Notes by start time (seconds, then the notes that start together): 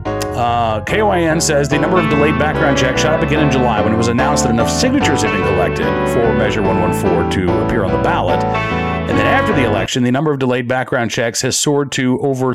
0.05 G#1 G#2 G#3 D#4 F#4 C#5
0.29 F1
0.47 F#1 A#4 F#5
0.71 C5 G#5
0.88 E1 E3 G#3 E4 F#4 D5
1.13 B5
1.29 D2 G#3 E4 F#4 C#5 G#5
1.54 E5
1.71 A1 A2 A3 C#4 E4 G4 B4
1.95 C#3 E3 A3
2.12 E2 A3 C#4 E4 G4 A4
2.52 C#2 E3 G3 A3 C#4 E4 G4 B4
2.75 C#4
2.94 B1 A3 B3 C#4 E4 G4 B4
3.18 C#2 C3 F#3 A3
3.35 D2 D3 A3 C4 D4 F#4 C5
3.76 F#2 A3 C4 D4 F#4 C5
4.01 C6
4.18 D2 D3 A3 C4 D4 F#4 C5 A5
4.43 F#5
4.59 E2 A3 C4 D4 F#4 D5
4.83 F#1 C5
5.00 G1 G2 G3 B3 D4 F#4 A4
5.24 D3 F#3 A3
5.41 D2 G3 B3 D4 F#4 B4
5.82 D2 F#3 G3 A3 B3 C#4 D4 F#4 B4
6.23 C#2 G3 B3 D4 F#4 B4
6.46 G#1 D3 E3 A3
6.64 A1 A2 G3 A3 D4 E4 A4
7.05 E2 G3 A3 D4 E4 G4
7.47 A1 A2 G3 B3 C#4 E4 A4
7.88 B1 G3 B3 C#4 E4 B4
8.13 G#1
8.28 A1 A2 G3 B3 C#4 F#4 A4
8.53 C#3 E3 A3
8.70 E2 G3 B3 C#4 F#4 B4
9.10 F#1 E3 A#3 C#4 D4 E4 F#4 C#5
9.50 G1 A#3 B3 D4 E4 F#4 C#5
9.74 A#1 C#3 D3 A3